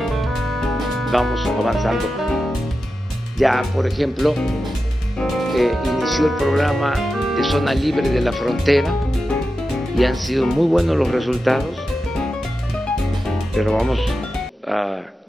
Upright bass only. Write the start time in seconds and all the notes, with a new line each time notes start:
0.08 B1
0.35 A1
0.62 G#1
0.90 B1
1.17 A1
1.45 G#1
1.72 B1
2.00 C#2
2.27 D#2
2.54 A#2
2.82 G2
3.10 A#2
3.37 G#2
3.64 F#2
3.92 D#2
4.19 B1
4.47 G#1
4.74 A#1
5.02 G#1
5.29 C2
5.57 C#2
5.84 D#2
6.11 E2
6.39 F#2
6.67 A#2
6.94 G#2
7.22 D#2
7.49 G2
7.76 D#2
8.04 A#1
8.31 C#2
8.48 muted upright bass stroke
8.58 F2
8.85 A#1
9.13 G#1
9.42 G1
9.68 A1
9.96 B1
10.05 G#1
10.13 F#1
10.23 C#2
10.51 D#2
10.78 F2
11.05 C3
11.33 A#2
11.60 F2
11.88 D#2
12.15 C#2
12.43 A#1
12.69 G#1
12.97 F#1
13.25 F1
13.52 G1
13.79 A#1
14.07 D2
14.35 D#2